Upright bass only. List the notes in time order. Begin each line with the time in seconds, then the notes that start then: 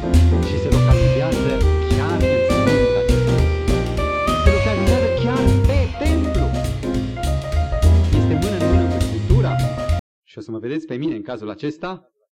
0.01 muted upright bass stroke
0.13 E2
0.42 G2
0.72 B2
1.01 C3
1.31 C2
1.41 A#1
1.52 G1
1.60 D#2
1.90 G2
2.20 F2
2.50 G#1
2.78 A#1
3.08 B1
3.38 D#2
3.68 A#1
3.97 D2
4.27 D#2
4.57 G2
4.87 F2
5.16 C3
5.46 G2
5.75 F2
5.92 muted upright bass stroke
6.05 D#2
6.34 C2
6.64 G1
6.93 A#1
7.23 C#2
7.42 muted upright bass stroke
7.53 D#2
7.61 C#2
7.71 A#1
7.82 E2
8.12 G#2
8.42 G2
8.72 F2
9.00 G#2
9.30 C3
9.59 A#2
9.76 muted upright bass stroke
9.89 F2